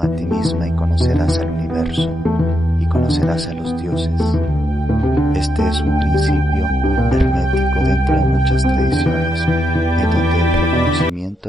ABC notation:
X:1
M:4/4
L:1/16
Q:1/4=108
K:Em
V:1 name="Synth texture"
g16- | g16- | g16- | g16- |
g16 |]
V:2 name="Ambient pad"
z16 | z16 | z16 | z16 |
[EGd]16 |]
V:3 name="Felt piano" clef=bass
E, z A, E, z3 B,, D, E, z2 B, z E, z | A, E, z3 B,, D, E, z2 B, z E, z A, E, | z3 A,, C, D, z2 A, z D, z G, D, z2 | z G,, _B,, C, z2 G, z C, z _E, C, z C, C C, |
D, E, z2 E, z E, z A, E, z3 B,, D, E, |]
V:4 name="Detuned saw bass" clef=bass
E,,16 | E,,16 | D,,16 | C,,16 |
E,,16 |]